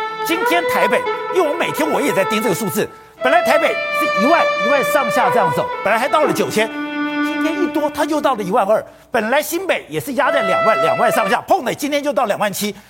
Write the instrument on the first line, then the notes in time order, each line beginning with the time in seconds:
horsehead fiddle
Already playing: A4
0.33 B4
1.05 A4
1.13 B4
1.20 A4
1.29 B4
1.35 A4
1.45 B4
1.53 A4
1.60 B4
1.68 A4
1.77 B4
1.86 A4
1.94 B4
2.01 A4
2.09 B4
2.16 A4
3.21 E5
3.65 D5
5.26 B4
5.67 B4
5.74 A4
6.29 D4
10.26 E5
11.13 D5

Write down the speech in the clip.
今天台北，因为我每天我也在盯这个数字。本来台北是一万一万上下这样走，本来还到了九千，今天一多，它就到了一万二。本来新北也是压在两万两万上下，碰的今天就到两万七。